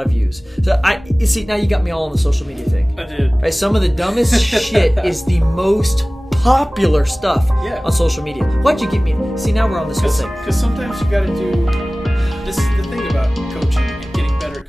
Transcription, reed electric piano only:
X:1
M:4/4
L:1/8
Q:"Swing 16ths" 1/4=115
K:Fm
V:1 name="Reed electric piano"
z8 | z8 | z8 | z8 |
[G,B,CEG]3 [G,B,CEc]4 z | [F,A,CEg]3 [F,A,CEB]4- [F,A,CEB] | [F,B,DA]3 [F,B,Dc']4- [F,B,Dc'] |]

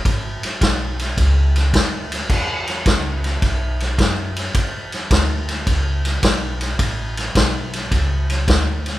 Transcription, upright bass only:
X:1
M:4/4
L:1/8
Q:"Swing" 1/4=107
K:Emix
V:1 name="Upright bass" clef=bass
G,,, z B,,,2 C,,2 D,,2 | E,,2 C,,2 B,,,2 F,,2 | E,,2 D,,2 C,,2 B,,,2 | A,,,2 B,,,2 C,,2 D,,2 |]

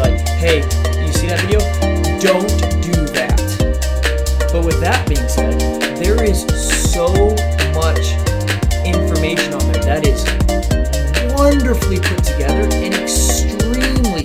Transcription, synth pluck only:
X:1
M:4/4
L:1/16
Q:"Swing 16ths" 1/4=135
K:Cm
V:1 name="Synth pluck"
[df] z [df] z [Ge]2 z [Ge]2 z [Ec]2 z2 [df] z | [eg] z [eg] z [df]2 z [df]2 z [Bd]2 z2 [Ec] z | [ce] z [ce] z [Bd]2 z [Bd]2 z [GB]2 z2 [ce] z | [eg] z [eg] z [df]2 z [df]2 z [Bd]2 z2 [eg] z |
[df] z [df] z [Ge]2 z [Ge]2 z [Ec]2 z2 [df] z | [Ge] z [Ge] z [Bd]2 z [Bd]2 z [Ge]2 z2 [df] z | [ce] z [ce] z [Bd]2 z [Bd]2 z [GB]2 z2 [ce] z | [eg] z [eg] z [df]2 z [df]2 z [Bd]2 z2 [eg] z |]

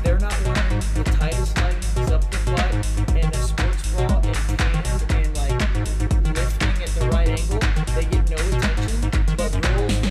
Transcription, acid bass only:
X:1
M:4/4
L:1/16
Q:"Swing 16ths" 1/4=119
K:G#m
V:1 name="Acid bass" clef=bass
G,, z2 B,, G, G,, z G,, G,, D, B,, z G,, z2 B,, | G,, z2 B,, G, G,, z G,, G,, D, B,, z G,, z2 B,, | G, G,, z G,, G,, D, B,, z G,, z2 B,, G, G,, z G,, | G,, D, B,, z G,, z2 B,, G, G,, z G,, G,, D, B,, z |
G,, z2 B,, G, G,, z G,, G,, D, G, F,, A,, G,,2 G, |]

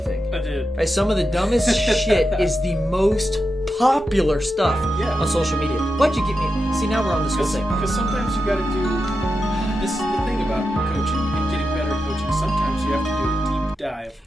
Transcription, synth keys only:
X:1
M:4/4
L:1/8
Q:1/4=157
K:F#dor
V:1 name="Synth keys"
z8 | z8 | z8 | D, G, C D d D C G, |
D, G, ^B, D d D B, G, | F, G, A, C F C A, G, | F, G, A, C F C A, G, | D, G, C D d D C G, |
D, G, ^B, D d D B, G, |]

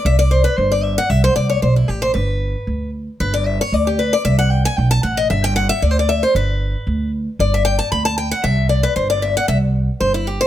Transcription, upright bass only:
X:1
M:4/4
L:1/8
Q:"Swing" 1/4=229
K:G
V:1 name="Upright bass" clef=bass
C,,4 G,,,4 | C,,2 C,,2 B,,,2 A,,,2 | G,,,4 D,,4 | G,,,4 D,,4 |
C,,4 B,,,2 A,,,2 | G,,,4 D,,4 | G,,,4 D,,4 | G,,,4 D,,4 |
C,,4 G,,,4 | C,,4 G,,,4 |]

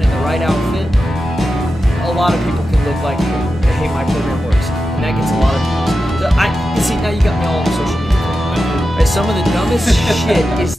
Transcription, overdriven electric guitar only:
X:1
M:4/4
L:1/8
Q:1/4=134
K:Emix
V:1 name="Overdriven electric guitar" clef=bass
E,,2 ^A,, E,, E,,2 B,, E,, | E,,2 ^A,, E,, E,,2 B,, E,, | E,,2 ^A,, E,, E,,2 =A,,2 | E,,2 ^A,, E,, E,,2 B,, E,, |
E,,2 ^A,, E,, E,,2 B,, E,, | E,,2 ^A,, E,, E,,2 B,, E,, |]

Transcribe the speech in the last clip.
and the right outfit, a lot of people can look like, eh, hey, my program works, and that gets a lot of views. So I you see now you got me all on the social media thing. I did. Right? Some of the dumbest shit is